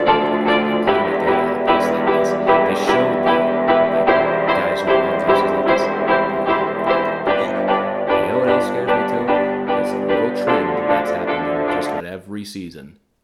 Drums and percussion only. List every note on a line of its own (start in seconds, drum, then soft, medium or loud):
0.07 taiko mid medium
0.48 taiko low medium
0.87 taiko loud
1.28 taiko low-mid soft
2.07 taiko medium
2.87 taiko low-mid soft
3.27 taiko medium
3.68 taiko low-mid soft
4.08 taiko loud
5.27 taiko medium
6.47 taiko medium
7.27 taiko medium
8.47 taiko medium
9.67 taiko medium
10.47 taiko medium
11.68 taiko medium